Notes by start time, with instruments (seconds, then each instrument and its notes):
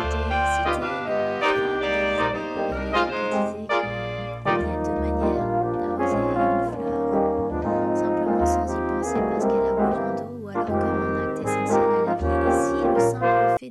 Already playing: saxophone section A3 D4 F4 C5
0.02 upright bass D2
0.29 saxophone section F4 C5 D5 G5
0.65 grand piano B3 D4 D#4 F4, trumpet section F4 G4 B4 D#5
0.78 upright bass G1, saxophone section D4 G4 B4 F5
1.05 saxophone section B3 F4 G4 D#5
1.41 saxophone section D#3 A#3 D4 G4, trumpet section D#4 A#4 C5 D5, muted upright bass stroke
1.53 upright bass C2, grand piano A#3 D4 D#4 G4
1.81 saxophone section A#3 D#4 G4 D5
2.17 upright bass A#1, trumpet section D#4 A#4 C5 D5
2.31 upright bass G1, saxophone section A#3 D#4 G4 C5
2.55 grand piano A#3 D4 D#4 G4
2.69 upright bass C2, saxophone section G3 D4 D#4 A#4
2.93 trumpet section F4 G#4 C5 D#5
3.07 upright bass F1, saxophone section G#3 D#4 F4 C5
3.31 grand piano G#3 C4 D#4 G4
3.69 saxophone section A#3 F4 G#4 D5, trumpet section F4 G#4 A#4 D5, muted upright bass stroke
3.83 upright bass A#1
4.45 grand piano D#2 G3 A#3 D4 F4, trombone section F3 G#3 A#3 D4, trumpet section D#4 F4 G4 D5
4.59 upright bass D#2, trombone section F3 G3 A#3 D#4
4.96 upright bass D2
5.21 grand piano G3 A#3 D4 D#4 F4
5.35 upright bass A#1, trombone section G3 A#3 D4 F4
5.61 trombone section F3 A#3 D4 G4
5.74 upright bass F2
5.97 trombone section F3 C4 C#4 G#4
6.11 upright bass A#1, grand piano G#3 C4 C#4 D#4 F4
6.36 trombone section G#3 C4 C#4 F4
6.74 upright bass E2, trombone section D#3 G3 A#3 C#4
6.87 upright bass D#2
7.11 grand piano G3 A#3 C#4 D#4 G4
7.37 upright bass G2
7.50 upright bass D#2, trombone section F3 G#3 B3 D4
7.62 upright bass G#1, trombone section F3 G#3 C4 D#4, grand piano G#3 A#3 C4 D#4 F4
8.26 grand piano G#3 A#3 C4 D#4 F4
8.38 upright bass D#2, trombone section G#3 C4 D#4 F4
8.66 trombone section F3 C4 D#4 G4
9.04 trombone section E3 A#3 C4 G#4
9.14 upright bass C2, grand piano G3 A3 B3 D#4 F#4
9.38 trombone section G3 C4 E4, grand piano G#3 A#3 C4 E4 G4
9.42 trombone section A#4
9.77 trombone section E3 A#3 C4 G4, grand piano G#3 A#3 C4 E4 G4
9.91 upright bass G1
10.54 trombone section G3 A#3 D4 F4
10.67 upright bass F1, trombone section D#3 G#3 C4 G4, grand piano G#3 C4 D#4 F4 G4
11.30 muted upright bass stroke
11.42 upright bass G#1, trombone section D#3 G3 C4 G#4
11.68 grand piano G#3 C4 D#4 F4 G4, trombone section G#3 D#4 G4 A#4
12.06 trombone section G#3 C4 D#4 F4
12.19 upright bass D#2, trombone section F3 A#3 C#4 G4
12.45 grand piano A#3 C4 C#4 F4 G4
12.57 upright bass C#2
12.82 grand piano A#3 C4 C#4 F4 G4
12.95 upright bass A#1, trombone section G3 C#4 F4 A#4
13.21 trombone section A#3 F4 G4 C5